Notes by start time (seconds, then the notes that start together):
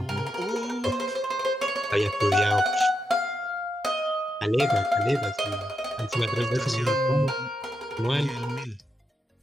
0.09 A#4
0.17 A#4
0.26 A#4
0.34 A#4
0.41 A#4
0.49 A#4
0.56 A#4
0.63 A#4
0.70 A#4
0.84 C5
0.92 C5
1.00 C5
1.07 C5
1.15 C5
1.24 C5
1.30 C5
1.39 C5
1.45 C5
1.61 C#5
1.68 C#5
1.76 C#5
1.83 C#5
1.90 C#5
2.00 C#5
2.06 C#5
2.12 C#5
2.20 C#5
2.32 F#5
2.42 F#5
2.51 F#5
2.58 F#5
2.66 F#5
2.73 F#5
2.80 F#5
3.11 F5
3.85 D#5
4.60 F5
4.70 F5
4.76 F5
4.85 F5
4.92 F5
5.01 F5
5.09 F5
5.15 F5
5.23 F5
5.39 D#5
5.46 D#5
5.52 D#5
5.61 D#5
5.70 D#5
5.78 D#5
5.84 D#5
5.91 D#5
5.99 D#5
6.13 C#5
6.19 C#5
6.27 C#5
6.36 C#5
6.42 C#5
6.51 C#5
6.59 C#5
6.66 C#5
6.73 C#5
6.87 C5
7.28 A#4
7.64 A#4
7.72 A#4
7.81 A#4
7.91 A#4
7.97 A#4
8.05 A#4
8.15 A#4
8.20 A#4
8.28 A#4
8.36 A#4
8.43 A#4
8.49 A#4
8.57 A#4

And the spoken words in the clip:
Oh, oh. Había estudiado caleta, caleta, así, encima tres veces el anual. nivel mil.